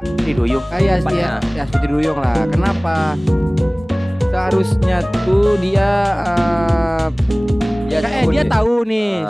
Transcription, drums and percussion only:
0.05 closed hi-hat, high conga, shaker
0.18 snare, closed hi-hat, shaker
0.37 kick, shaker
0.47 open hi-hat, low conga, shaker
0.68 shaker
0.79 kick, closed hi-hat, shaker
0.99 shaker
1.09 closed hi-hat, shaker
1.30 high conga, shaker
1.41 snare, closed hi-hat, shaker
1.61 shaker
1.72 kick, closed hi-hat, low conga, shaker
1.93 shaker
2.03 closed hi-hat, shaker
2.23 kick, snare, shaker
2.34 closed hi-hat, shaker
2.53 kick, closed hi-hat, high conga, shaker
2.65 snare, closed hi-hat, shaker
2.85 shaker
2.95 open hi-hat, low conga, shaker
3.16 shaker
3.27 kick, closed hi-hat, shaker
3.46 shaker
3.58 kick, closed hi-hat, shaker
3.78 high conga, shaker
3.89 snare, closed hi-hat, shaker
4.08 shaker
4.20 kick, closed hi-hat, low conga, shaker
4.40 shaker
4.51 closed hi-hat, shaker
4.71 kick, shaker
4.81 kick, closed hi-hat, shaker
5.01 closed hi-hat, high conga, shaker
5.13 snare, closed hi-hat, shaker
5.33 kick, shaker
5.43 open hi-hat, low conga, shaker
5.64 shaker
5.75 kick, closed hi-hat, shaker
5.94 shaker
6.05 closed hi-hat, shaker
6.25 closed hi-hat, high conga, shaker
6.37 snare, closed hi-hat, shaker
6.56 shaker
6.68 kick, closed hi-hat, low conga, shaker
6.88 shaker
6.99 closed hi-hat, shaker
7.18 kick, snare, closed hi-hat, shaker
7.29 closed hi-hat, shaker
7.48 kick, closed hi-hat, high conga, shaker
7.61 snare, closed hi-hat, shaker
7.81 shaker
7.90 open hi-hat, low conga, shaker
8.12 shaker
8.23 kick, closed hi-hat, shaker
8.42 shaker
8.53 kick, closed hi-hat, shaker

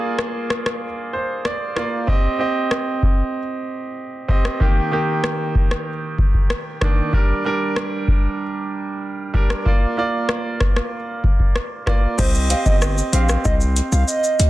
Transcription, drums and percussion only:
0.19 cross-stick
0.50 cross-stick
0.66 cross-stick
1.45 cross-stick
1.77 cross-stick
2.08 kick
2.71 cross-stick
3.03 kick
4.29 kick
4.45 cross-stick
4.61 kick
5.24 cross-stick
5.55 kick
5.71 cross-stick
6.19 kick
6.34 kick
6.50 cross-stick
6.82 kick, cross-stick
7.13 kick
7.76 cross-stick
8.08 kick
9.34 kick
9.50 cross-stick
9.66 kick
10.29 cross-stick
10.61 kick, cross-stick
10.76 cross-stick
11.24 kick
11.40 kick
11.56 cross-stick
11.87 kick, cross-stick
12.19 kick, crash, shaker
12.35 shaker
12.50 closed hi-hat, shaker
12.66 kick, shaker
12.82 cross-stick, shaker
12.98 shaker
13.13 closed hi-hat, shaker
13.29 cross-stick, shaker
13.45 kick, shaker
13.61 shaker
13.76 closed hi-hat, shaker
13.92 shaker
14.08 shaker
14.24 shaker
14.40 closed hi-hat, shaker

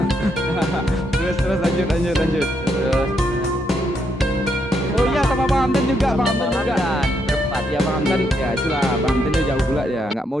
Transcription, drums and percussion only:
0.11 kick, closed hi-hat
0.36 closed hi-hat
0.62 snare, closed hi-hat
0.87 kick, closed hi-hat
1.13 kick, closed hi-hat
1.39 kick, closed hi-hat
1.64 snare, closed hi-hat
1.90 kick, open hi-hat
2.16 kick, closed hi-hat
2.42 closed hi-hat
2.67 snare, closed hi-hat
2.93 kick, closed hi-hat
3.18 kick, closed hi-hat
3.44 closed hi-hat
3.69 snare, closed hi-hat
3.95 closed hi-hat
4.21 kick, closed hi-hat
4.47 closed hi-hat
4.72 snare, closed hi-hat
4.97 kick, closed hi-hat
5.23 kick, closed hi-hat
5.49 kick, closed hi-hat
5.74 snare, closed hi-hat
6.00 kick, closed hi-hat
6.26 closed hi-hat
6.52 closed hi-hat
6.77 snare, closed hi-hat
7.03 kick, closed hi-hat
7.29 kick, closed hi-hat
7.54 closed hi-hat
7.80 snare, closed hi-hat
8.06 closed hi-hat
8.31 kick, closed hi-hat
8.57 closed hi-hat
8.82 snare, closed hi-hat
9.08 kick, closed hi-hat
9.34 kick, closed hi-hat
9.59 kick, closed hi-hat

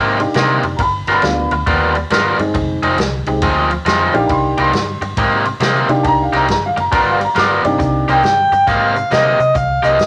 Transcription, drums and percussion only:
0.20 ride
0.34 snare, ride
0.63 ride
0.79 kick, ride
1.07 snare, ride
1.22 snare, ride
1.51 ride
1.67 kick, ride
1.95 ride
2.10 snare, ride
2.39 ride
2.54 kick, ride
2.83 ride
2.98 snare, ride
3.26 ride
3.42 kick, ride
3.71 ride
3.86 snare, ride
4.14 ride
4.29 kick, ride
4.58 ride
4.73 snare, ride
5.02 ride
5.17 kick, ride
5.45 ride
5.60 snare, ride
5.89 ride
6.04 kick, ride
6.33 snare, ride
6.48 kick, snare, ride
6.77 ride
6.92 kick, ride
7.21 ride
7.36 snare, ride
7.65 ride
7.80 kick, closed hi-hat
8.08 closed hi-hat
8.23 snare, closed hi-hat
8.52 closed hi-hat
8.67 kick, snare, closed hi-hat
8.96 closed hi-hat
9.11 snare, closed hi-hat
9.40 closed hi-hat
9.55 kick, closed hi-hat
9.84 closed hi-hat
9.99 snare, closed hi-hat

